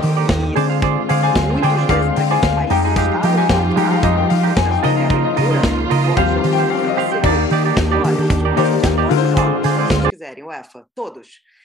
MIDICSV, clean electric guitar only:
0, 0, Header, 1, 3, 480
1, 0, Start_track
1, 0, Key_signature, -3, "major"
1, 0, Tempo, 534283
1, 742, Time_signature, 4, 2, 24, 8
1, 9076, End_track
2, 0, Start_track
2, 0, Title_t, "Clean electric guitar"
2, 0, Program_c, 0, 27
2, 150, Note_on_c, 0, 74, 62
2, 159, Note_on_c, 0, 67, 54
2, 166, Note_on_c, 0, 63, 49
2, 253, Note_off_c, 0, 63, 0
2, 259, Note_off_c, 0, 67, 0
2, 263, Note_off_c, 0, 74, 0
2, 499, Note_on_c, 0, 68, 82
2, 508, Note_on_c, 0, 72, 85
2, 513, Note_on_c, 0, 74, 97
2, 622, Note_off_c, 0, 74, 0
2, 624, Note_off_c, 0, 72, 0
2, 625, Note_on_c, 0, 77, 72
2, 629, Note_off_c, 0, 68, 0
2, 635, Note_on_c, 0, 72, 59
2, 640, Note_on_c, 0, 68, 58
2, 728, Note_off_c, 0, 68, 0
2, 736, Note_off_c, 0, 72, 0
2, 739, Note_on_c, 0, 68, 76
2, 744, Note_off_c, 0, 77, 0
2, 747, Note_on_c, 0, 72, 81
2, 753, Note_on_c, 0, 74, 83
2, 904, Note_off_c, 0, 68, 0
2, 907, Note_off_c, 0, 72, 0
2, 911, Note_off_c, 0, 74, 0
2, 979, Note_on_c, 0, 68, 65
2, 987, Note_on_c, 0, 72, 62
2, 994, Note_on_c, 0, 74, 67
2, 1093, Note_off_c, 0, 74, 0
2, 1101, Note_off_c, 0, 72, 0
2, 1104, Note_on_c, 0, 74, 61
2, 1107, Note_off_c, 0, 68, 0
2, 1112, Note_on_c, 0, 72, 56
2, 1118, Note_on_c, 0, 68, 50
2, 1212, Note_off_c, 0, 68, 0
2, 1217, Note_off_c, 0, 72, 0
2, 1221, Note_off_c, 0, 74, 0
2, 1460, Note_on_c, 0, 68, 92
2, 1467, Note_on_c, 0, 72, 81
2, 1475, Note_on_c, 0, 74, 102
2, 1580, Note_off_c, 0, 74, 0
2, 1587, Note_off_c, 0, 72, 0
2, 1591, Note_on_c, 0, 74, 65
2, 1594, Note_off_c, 0, 68, 0
2, 1597, Note_on_c, 0, 72, 59
2, 1605, Note_on_c, 0, 68, 49
2, 1688, Note_off_c, 0, 68, 0
2, 1695, Note_off_c, 0, 72, 0
2, 1699, Note_on_c, 0, 68, 70
2, 1703, Note_off_c, 0, 74, 0
2, 1706, Note_on_c, 0, 72, 75
2, 1714, Note_on_c, 0, 74, 95
2, 1822, Note_off_c, 0, 74, 0
2, 1831, Note_off_c, 0, 72, 0
2, 1863, Note_off_c, 0, 68, 0
2, 2073, Note_on_c, 0, 74, 57
2, 2080, Note_on_c, 0, 72, 54
2, 2087, Note_on_c, 0, 68, 50
2, 2175, Note_off_c, 0, 68, 0
2, 2181, Note_off_c, 0, 72, 0
2, 2185, Note_off_c, 0, 74, 0
2, 2426, Note_on_c, 0, 56, 72
2, 2433, Note_on_c, 0, 63, 83
2, 2441, Note_on_c, 0, 67, 79
2, 2551, Note_off_c, 0, 63, 0
2, 2552, Note_off_c, 0, 67, 0
2, 2555, Note_on_c, 0, 68, 79
2, 2558, Note_off_c, 0, 56, 0
2, 2561, Note_on_c, 0, 63, 65
2, 2569, Note_on_c, 0, 56, 57
2, 2651, Note_off_c, 0, 56, 0
2, 2661, Note_off_c, 0, 63, 0
2, 2662, Note_on_c, 0, 56, 73
2, 2669, Note_off_c, 0, 68, 0
2, 2672, Note_on_c, 0, 63, 83
2, 2677, Note_on_c, 0, 67, 81
2, 2825, Note_off_c, 0, 56, 0
2, 2830, Note_off_c, 0, 63, 0
2, 2833, Note_off_c, 0, 67, 0
2, 2901, Note_on_c, 0, 56, 64
2, 2912, Note_on_c, 0, 63, 61
2, 2918, Note_on_c, 0, 67, 70
2, 3021, Note_off_c, 0, 67, 0
2, 3028, Note_off_c, 0, 63, 0
2, 3031, Note_on_c, 0, 67, 74
2, 3033, Note_off_c, 0, 56, 0
2, 3039, Note_on_c, 0, 63, 63
2, 3045, Note_on_c, 0, 56, 61
2, 3130, Note_off_c, 0, 56, 0
2, 3138, Note_off_c, 0, 63, 0
2, 3141, Note_off_c, 0, 67, 0
2, 3378, Note_on_c, 0, 56, 103
2, 3387, Note_on_c, 0, 63, 99
2, 3393, Note_on_c, 0, 67, 103
2, 3496, Note_off_c, 0, 67, 0
2, 3505, Note_off_c, 0, 63, 0
2, 3507, Note_on_c, 0, 67, 72
2, 3510, Note_off_c, 0, 56, 0
2, 3515, Note_on_c, 0, 63, 64
2, 3520, Note_on_c, 0, 56, 59
2, 3608, Note_off_c, 0, 56, 0
2, 3615, Note_off_c, 0, 63, 0
2, 3619, Note_on_c, 0, 56, 89
2, 3622, Note_off_c, 0, 67, 0
2, 3626, Note_on_c, 0, 63, 79
2, 3633, Note_on_c, 0, 67, 78
2, 3735, Note_off_c, 0, 67, 0
2, 3747, Note_off_c, 0, 63, 0
2, 3784, Note_off_c, 0, 56, 0
2, 3983, Note_on_c, 0, 67, 61
2, 3992, Note_on_c, 0, 63, 60
2, 3999, Note_on_c, 0, 56, 50
2, 4084, Note_off_c, 0, 56, 0
2, 4088, Note_off_c, 0, 63, 0
2, 4092, Note_off_c, 0, 67, 0
2, 4337, Note_on_c, 0, 65, 101
2, 4343, Note_on_c, 0, 70, 104
2, 4351, Note_on_c, 0, 75, 102
2, 4462, Note_off_c, 0, 75, 0
2, 4463, Note_off_c, 0, 70, 0
2, 4465, Note_on_c, 0, 77, 66
2, 4468, Note_off_c, 0, 65, 0
2, 4473, Note_on_c, 0, 70, 62
2, 4479, Note_on_c, 0, 65, 52
2, 4569, Note_off_c, 0, 65, 0
2, 4577, Note_off_c, 0, 70, 0
2, 4580, Note_on_c, 0, 65, 79
2, 4584, Note_off_c, 0, 77, 0
2, 4588, Note_on_c, 0, 70, 88
2, 4594, Note_on_c, 0, 75, 78
2, 4744, Note_off_c, 0, 65, 0
2, 4748, Note_off_c, 0, 70, 0
2, 4752, Note_off_c, 0, 75, 0
2, 4819, Note_on_c, 0, 65, 71
2, 4825, Note_on_c, 0, 70, 72
2, 4831, Note_on_c, 0, 75, 74
2, 4937, Note_off_c, 0, 75, 0
2, 4945, Note_off_c, 0, 70, 0
2, 4948, Note_on_c, 0, 75, 64
2, 4952, Note_off_c, 0, 65, 0
2, 4955, Note_on_c, 0, 70, 53
2, 4964, Note_on_c, 0, 65, 53
2, 5055, Note_off_c, 0, 65, 0
2, 5060, Note_off_c, 0, 70, 0
2, 5066, Note_off_c, 0, 75, 0
2, 5302, Note_on_c, 0, 65, 83
2, 5309, Note_on_c, 0, 70, 96
2, 5317, Note_on_c, 0, 75, 86
2, 5416, Note_off_c, 0, 75, 0
2, 5426, Note_off_c, 0, 70, 0
2, 5427, Note_on_c, 0, 75, 72
2, 5430, Note_off_c, 0, 65, 0
2, 5437, Note_on_c, 0, 70, 61
2, 5441, Note_on_c, 0, 65, 56
2, 5539, Note_off_c, 0, 65, 0
2, 5543, Note_on_c, 0, 67, 79
2, 5545, Note_off_c, 0, 75, 0
2, 5549, Note_off_c, 0, 70, 0
2, 5553, Note_on_c, 0, 72, 81
2, 5558, Note_on_c, 0, 77, 102
2, 5665, Note_off_c, 0, 77, 0
2, 5674, Note_off_c, 0, 72, 0
2, 5706, Note_off_c, 0, 67, 0
2, 5912, Note_on_c, 0, 77, 59
2, 5919, Note_on_c, 0, 72, 55
2, 5927, Note_on_c, 0, 67, 58
2, 6018, Note_off_c, 0, 67, 0
2, 6024, Note_off_c, 0, 72, 0
2, 6027, Note_off_c, 0, 77, 0
2, 6264, Note_on_c, 0, 67, 93
2, 6271, Note_on_c, 0, 72, 106
2, 6279, Note_on_c, 0, 77, 109
2, 6389, Note_off_c, 0, 77, 0
2, 6392, Note_off_c, 0, 72, 0
2, 6393, Note_on_c, 0, 79, 78
2, 6397, Note_off_c, 0, 67, 0
2, 6403, Note_on_c, 0, 72, 56
2, 6408, Note_on_c, 0, 67, 55
2, 6504, Note_off_c, 0, 67, 0
2, 6507, Note_on_c, 0, 63, 86
2, 6508, Note_off_c, 0, 79, 0
2, 6512, Note_off_c, 0, 72, 0
2, 6516, Note_on_c, 0, 67, 85
2, 6522, Note_on_c, 0, 74, 96
2, 6668, Note_off_c, 0, 63, 0
2, 6672, Note_off_c, 0, 67, 0
2, 6675, Note_off_c, 0, 74, 0
2, 6748, Note_on_c, 0, 63, 69
2, 6756, Note_on_c, 0, 67, 64
2, 6763, Note_on_c, 0, 74, 67
2, 6866, Note_off_c, 0, 74, 0
2, 6873, Note_off_c, 0, 67, 0
2, 6876, Note_off_c, 0, 63, 0
2, 6877, Note_on_c, 0, 74, 70
2, 6884, Note_on_c, 0, 67, 62
2, 6889, Note_on_c, 0, 63, 52
2, 6975, Note_off_c, 0, 63, 0
2, 6980, Note_off_c, 0, 67, 0
2, 6985, Note_off_c, 0, 74, 0
2, 7112, Note_on_c, 0, 74, 82
2, 7120, Note_on_c, 0, 67, 81
2, 7126, Note_on_c, 0, 63, 76
2, 7214, Note_off_c, 0, 63, 0
2, 7220, Note_off_c, 0, 67, 0
2, 7224, Note_off_c, 0, 74, 0
2, 7592, Note_on_c, 0, 74, 62
2, 7599, Note_on_c, 0, 67, 57
2, 7608, Note_on_c, 0, 63, 52
2, 7688, Note_off_c, 0, 63, 0
2, 7695, Note_off_c, 0, 67, 0
2, 7698, Note_on_c, 0, 63, 81
2, 7703, Note_off_c, 0, 74, 0
2, 7706, Note_on_c, 0, 67, 87
2, 7714, Note_on_c, 0, 74, 81
2, 7819, Note_off_c, 0, 74, 0
2, 7830, Note_off_c, 0, 67, 0
2, 7863, Note_off_c, 0, 63, 0
2, 8065, Note_on_c, 0, 74, 75
2, 8073, Note_on_c, 0, 67, 80
2, 8079, Note_on_c, 0, 63, 63
2, 8180, Note_off_c, 0, 63, 0
2, 8181, Note_off_c, 0, 74, 0
2, 8183, Note_off_c, 0, 67, 0
2, 8421, Note_on_c, 0, 68, 82
2, 8429, Note_on_c, 0, 72, 78
2, 8436, Note_on_c, 0, 74, 89
2, 8584, Note_off_c, 0, 68, 0
2, 8588, Note_off_c, 0, 72, 0
2, 8591, Note_off_c, 0, 74, 0
2, 8663, Note_on_c, 0, 68, 69
2, 8671, Note_on_c, 0, 72, 66
2, 8677, Note_on_c, 0, 74, 65
2, 8782, Note_off_c, 0, 74, 0
2, 8788, Note_off_c, 0, 72, 0
2, 8792, Note_off_c, 0, 68, 0
2, 8792, Note_on_c, 0, 74, 63
2, 8799, Note_on_c, 0, 72, 60
2, 8805, Note_on_c, 0, 68, 58
2, 8893, Note_off_c, 0, 68, 0
2, 8898, Note_off_c, 0, 72, 0
2, 8906, Note_off_c, 0, 74, 0
2, 9028, Note_on_c, 0, 74, 95
2, 9038, Note_on_c, 0, 72, 81
2, 9043, Note_on_c, 0, 68, 73
2, 9076, Note_off_c, 0, 68, 0
2, 9076, Note_off_c, 0, 72, 0
2, 9076, Note_off_c, 0, 74, 0
2, 9076, End_track
3, 0, Start_track
3, 0, Title_t, "Muted clean electric guitar strokes"
3, 26, Note_on_c, 9, 29, 33
3, 116, Note_off_c, 9, 29, 0
3, 389, Note_on_c, 9, 29, 45
3, 479, Note_off_c, 9, 29, 0
3, 1232, Note_on_c, 9, 29, 43
3, 1322, Note_off_c, 9, 29, 0
3, 1349, Note_on_c, 9, 29, 50
3, 1439, Note_off_c, 9, 29, 0
3, 1832, Note_on_c, 9, 29, 48
3, 1922, Note_off_c, 9, 29, 0
3, 1943, Note_on_c, 9, 29, 42
3, 2033, Note_off_c, 9, 29, 0
3, 2191, Note_on_c, 9, 29, 40
3, 2281, Note_off_c, 9, 29, 0
3, 2316, Note_on_c, 9, 29, 44
3, 2406, Note_off_c, 9, 29, 0
3, 3149, Note_on_c, 9, 29, 42
3, 3238, Note_off_c, 9, 29, 0
3, 3266, Note_on_c, 9, 29, 53
3, 3356, Note_off_c, 9, 29, 0
3, 3746, Note_on_c, 9, 29, 44
3, 3836, Note_off_c, 9, 29, 0
3, 3857, Note_on_c, 9, 29, 42
3, 3947, Note_off_c, 9, 29, 0
3, 4221, Note_on_c, 9, 29, 39
3, 4311, Note_off_c, 9, 29, 0
3, 5070, Note_on_c, 9, 29, 45
3, 5160, Note_off_c, 9, 29, 0
3, 5189, Note_on_c, 9, 29, 42
3, 5279, Note_off_c, 9, 29, 0
3, 5676, Note_on_c, 9, 29, 41
3, 5766, Note_off_c, 9, 29, 0
3, 5788, Note_on_c, 9, 29, 48
3, 5878, Note_off_c, 9, 29, 0
3, 6029, Note_on_c, 9, 29, 37
3, 6119, Note_off_c, 9, 29, 0
3, 6151, Note_on_c, 9, 29, 50
3, 6241, Note_off_c, 9, 29, 0
3, 7354, Note_on_c, 9, 29, 44
3, 7444, Note_off_c, 9, 29, 0
3, 7466, Note_on_c, 9, 29, 43
3, 7556, Note_off_c, 9, 29, 0
3, 7830, Note_on_c, 9, 29, 46
3, 7920, Note_off_c, 9, 29, 0
3, 7944, Note_on_c, 9, 29, 44
3, 8034, Note_off_c, 9, 29, 0
3, 8184, Note_on_c, 9, 29, 46
3, 8274, Note_off_c, 9, 29, 0
3, 8309, Note_on_c, 9, 29, 58
3, 8399, Note_off_c, 9, 29, 0
3, 9076, End_track
0, 0, End_of_file